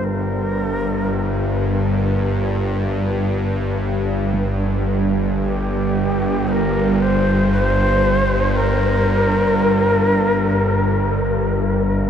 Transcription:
Already playing: synth drone G1 G2
0.03 shakuhachi A#4
4.34 singing bowl G3
5.42 shakuhachi G4
6.48 shakuhachi A#4 C5
7.02 shakuhachi C5
7.51 shakuhachi C5
8.56 shakuhachi A#4

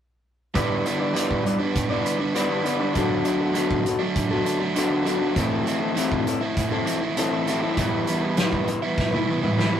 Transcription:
0.54 overdriven electric guitar G2 D3 G3 B3 D4, clean electric guitar G3 B3 E4 B4 D5, kick, closed hi-hat
0.85 overdriven electric guitar D3 G3 B3 D4, closed hi-hat
1.00 clean electric guitar E4 B4 D5
1.13 overdriven electric guitar G2 D3 G3 B3 D4, clean electric guitar G3 B3 E4 B4 D5, closed hi-hat
1.31 kick
1.44 clean electric guitar B3 E4 B4 D5, muted overdriven electric guitar stroke, closed hi-hat
1.59 overdriven electric guitar G3 B3 D4, muted clean electric guitar stroke
1.76 kick, closed hi-hat
1.89 overdriven electric guitar G3 B3 D4, clean electric guitar E4 B4 D5
2.03 overdriven electric guitar D3 G3 B3 D4, closed hi-hat
2.19 overdriven electric guitar G3 B3 D4, muted clean electric guitar stroke
2.34 overdriven electric guitar G2 D3 G3 B3 D4, clean electric guitar G3 B3 E4 B4 D5, closed hi-hat
2.49 overdriven electric guitar G3 B3 D4
2.63 overdriven electric guitar D3 G3 B3 D4, clean electric guitar B3 E4 B4, closed hi-hat
2.67 clean electric guitar D5
2.79 overdriven electric guitar G3 B3 D4, clean electric guitar E4 B4 D5
2.94 overdriven electric guitar D3 F#3 A3 D4, clean electric guitar D3 F#3 B3 F#4 A4, kick, closed hi-hat
3.24 overdriven electric guitar D3 F#3 A3 D4, closed hi-hat
3.40 clean electric guitar B3 F#4 A4
3.53 overdriven electric guitar D3 F#3 A3 D4, clean electric guitar D3 F#3 B3 F#4, closed hi-hat
3.57 clean electric guitar A4
3.71 kick
3.85 clean electric guitar F#3 B3 F#4 A4, muted overdriven electric guitar stroke, closed hi-hat
3.99 overdriven electric guitar F#3 A3 D4, muted clean electric guitar stroke
4.16 kick, closed hi-hat
4.29 overdriven electric guitar F#3 A3 D4, clean electric guitar B3 F#4 A4
4.44 overdriven electric guitar D3 F#3 A3 D4, closed hi-hat
4.59 overdriven electric guitar F#3 A3 D4, muted clean electric guitar stroke
4.74 overdriven electric guitar D3 F#3 A3 D4, clean electric guitar D3 F#3 B3 F#4 A4, closed hi-hat
4.89 overdriven electric guitar F#3 A3 D4
5.04 overdriven electric guitar D3 F#3 A3 D4, clean electric guitar F#3 B3 F#4 A4, closed hi-hat
5.20 overdriven electric guitar F#3 A3 D4, clean electric guitar B3 F#4 A4
5.34 overdriven electric guitar A2 E3 A3 C4 E4, clean electric guitar A3 C4 E4 A4, kick, closed hi-hat
5.66 overdriven electric guitar E3 A3 C4 E4, closed hi-hat
5.81 clean electric guitar C4 E4 A4
5.95 overdriven electric guitar A2 E3 A3 C4 E4, clean electric guitar A3 C4 E4 A4, closed hi-hat
6.12 kick
6.25 clean electric guitar A3 C4 E4 A4, muted overdriven electric guitar stroke, closed hi-hat
6.41 overdriven electric guitar A3 C4 E4, muted clean electric guitar stroke
6.57 kick, closed hi-hat
6.71 overdriven electric guitar A3 C4 E4, clean electric guitar C4 E4 A4
6.85 overdriven electric guitar E3 A3 C4 E4, closed hi-hat
7.01 overdriven electric guitar A3 C4 E4, muted clean electric guitar stroke
7.16 overdriven electric guitar A2 E3 A3 C4 E4, clean electric guitar A3 C4 E4 A4, closed hi-hat
7.32 overdriven electric guitar A3 C4 E4
7.47 overdriven electric guitar E3 A3 C4 E4, clean electric guitar A3 C4 E4 A4, closed hi-hat
7.61 overdriven electric guitar A3 C4 E4, clean electric guitar C4 E4 A4
7.76 overdriven electric guitar E3 G3 B3 E4, clean electric guitar E3 G3 B3 E4 B4, kick, closed hi-hat
8.07 overdriven electric guitar E3 G3 B3 E4, closed hi-hat
8.22 clean electric guitar B3 E4 B4
8.37 clean electric guitar E3 G3 B3 E4 B4, overdriven electric guitar E3 G3 B3 E4, snare, closed hi-hat
8.53 kick
8.67 clean electric guitar G3 B3 E4 B4, muted overdriven electric guitar stroke, closed hi-hat
8.82 overdriven electric guitar G3 B3 E4, muted clean electric guitar stroke
8.98 kick, snare
9.11 clean electric guitar B3 E4 B4, overdriven electric guitar B3 E4, high tom
9.16 overdriven electric guitar G3
9.29 overdriven electric guitar E3 G3 B3 E4
9.42 overdriven electric guitar B3 E4, muted clean electric guitar stroke, mid tom
9.46 overdriven electric guitar G3
9.57 clean electric guitar E3 G3 B3 E4 B4, overdriven electric guitar E3 G3 B3 E4, snare
9.74 overdriven electric guitar G3 B3 E4

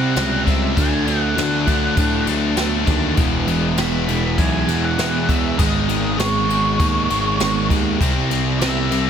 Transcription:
Already playing: overdriven electric guitar C3 G3 C4, distorted electric guitar C3 G3 C4 E4, picked electric bass C3, lead electric guitar F#5
0.15 picked electric bass C#2, overdriven electric guitar C3 G3 C4, distorted electric guitar E4, snare, crash
0.45 overdriven electric guitar C3 G3 C4, lead electric guitar E5, kick, crash
0.75 picked electric bass D2, overdriven electric guitar D3 A3 D4, distorted electric guitar F#3, lead electric guitar G#5, kick, crash
1.05 overdriven electric guitar D3 A3 D4, lead electric guitar F#5, crash
1.37 picked electric bass D2, overdriven electric guitar D3 A3 D4, snare, crash
1.66 overdriven electric guitar D3 A3 D4, distorted electric guitar F#3, kick, crash
1.97 picked electric bass A2, overdriven electric guitar D3 A3 D4, kick, crash
2.26 picked electric bass D2, overdriven electric guitar D3 A3 D4, crash
2.57 picked electric bass D2, overdriven electric guitar D3 A3 D4, distorted electric guitar F#3, snare, crash
2.86 picked electric bass D#2, overdriven electric guitar D3 A3 D4, kick, crash
3.16 picked electric bass E1, overdriven electric guitar E2 B2 E3, distorted electric guitar G#3 B3 E4, kick, crash
3.47 overdriven electric guitar E2 B2 E3, crash
3.77 picked electric bass E1, overdriven electric guitar E2 B2 E3, lead electric guitar B5, snare, crash
4.08 overdriven electric guitar E2 B2 E3, distorted electric guitar G#3 B3 E4, crash
4.38 picked electric bass B1, overdriven electric guitar E2 B2 E3, lead electric guitar G#5, kick, crash
4.68 overdriven electric guitar E2 B2 E3, picked electric bass E2, crash
4.85 lead electric guitar F#5
4.98 picked electric bass E2, overdriven electric guitar E2 B2 E3, distorted electric guitar G#3 B3 E4, snare, crash
5.28 overdriven electric guitar E2 B2 E3, lead electric guitar E5, kick, crash
5.58 picked electric bass G#1, overdriven electric guitar G#2 D#3 G#3, distorted electric guitar B3 D#4, lead electric guitar D#5, kick, crash
5.88 overdriven electric guitar G#2 D#3 G#3, crash
6.18 picked electric bass G#1, overdriven electric guitar G#2 D#3 G#3, lead electric guitar C#5, snare, crash
6.48 overdriven electric guitar G#2 D#3 G#3, distorted electric guitar B3 D#4, crash
6.79 picked electric bass D#2, overdriven electric guitar G#2 D#3 G#3, kick, crash
7.10 picked electric bass G#1, overdriven electric guitar G#2 D#3 G#3, crash
7.40 picked electric bass G#1, overdriven electric guitar G#2 D#3 G#3, distorted electric guitar B3 D#4, snare, crash
7.70 picked electric bass D#2, overdriven electric guitar G#2 D#3 G#3, kick, crash
8.01 picked electric bass C2, overdriven electric guitar C3 G3 C4, distorted electric guitar E4, kick, crash
8.31 overdriven electric guitar C3 G3 C4, crash
8.59 picked electric bass C2, overdriven electric guitar C3 G3 C4, lead electric guitar E5, snare, crash
8.91 overdriven electric guitar C3 G3 C4, distorted electric guitar E4, crash

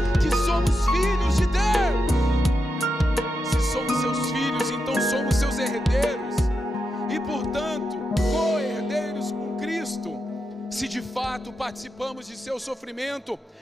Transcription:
Already playing: 808-style bass F#1, clean electric guitar F#3 A#3 F4, grand piano F#3 A#3 F4 G#4, string section G#4 C#5 G#5 A#5, synth bell F#6
0.15 808-style bass F#1, clean electric guitar A#3, kick
0.31 clean electric guitar F4, synth bell D#6, cross-stick, closed hi-hat
0.51 808-style bass G#1, clean electric guitar A#3
0.67 808-style bass F#1, clean electric guitar F4, kick, closed hi-hat
0.86 clean electric guitar A#3, synth bell C#6
1.03 clean electric guitar F#3, closed hi-hat
1.22 808-style bass C#2, clean electric guitar A#3
1.38 808-style bass F#1, clean electric guitar F4, kick, closed hi-hat
1.58 clean electric guitar A#3
1.73 grand piano F#3 A#3 F4 G#4, clean electric guitar F4, cross-stick, closed hi-hat
1.93 clean electric guitar A#3
2.07 808-style bass B1, grand piano D#3 B3 C#4, string section B3 D#5 C#6, clean electric guitar B3, closed hi-hat
2.12 grand piano A#4
2.29 clean electric guitar D#4
2.45 clean electric guitar B3, kick, closed hi-hat
2.65 clean electric guitar D#4
2.81 clean electric guitar A#4, synth bell F6, closed hi-hat
3.00 clean electric guitar D#4, kick
3.17 clean electric guitar A#4, cross-stick, closed hi-hat
3.36 clean electric guitar D#4
3.52 clean electric guitar A#4, kick, closed hi-hat
3.72 clean electric guitar D#4
3.87 grand piano D3 B3 C#4 B4, clean electric guitar B3, synth bell D#6, closed hi-hat
3.93 grand piano D#3
4.08 clean electric guitar D#4
4.24 clean electric guitar A#4, closed hi-hat
4.43 clean electric guitar D#4
4.60 clean electric guitar A#4, cross-stick, closed hi-hat
4.79 clean electric guitar D#4
4.93 grand piano G#3 B3 F#4, clean electric guitar G#3, string section G#4 F#5 G#5, synth bell G#6, closed hi-hat
4.98 grand piano A#4
5.15 clean electric guitar B3
5.31 clean electric guitar G#3, kick, closed hi-hat
5.51 clean electric guitar B3
5.66 clean electric guitar F#4, closed hi-hat
5.86 clean electric guitar B3, kick
6.02 clean electric guitar F#4, cross-stick, closed hi-hat
6.22 clean electric guitar B3
6.38 clean electric guitar F#4, kick, closed hi-hat
6.58 clean electric guitar B3
6.74 clean electric guitar G#3
6.94 clean electric guitar B3
7.10 clean electric guitar F#4
7.29 clean electric guitar B3
7.46 clean electric guitar F#4
7.65 clean electric guitar B3
7.81 clean electric guitar F#4
8.01 clean electric guitar B3
8.11 clean electric guitar G#3, grand piano G#3
8.16 grand piano B3 F#4, string section B3 G#4 A#4 D#5 F#5, clean electric guitar B3, synth bell B6, kick, crash
8.22 clean electric guitar F#4, grand piano A#4
8.32 clean electric guitar A#4

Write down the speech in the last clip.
que somos filhos de Deus. Se somos seus filhos, então somos seus herdeiros e, portanto, co-herdeiros com Cristo. Se de fato participamos de seu sofrimento,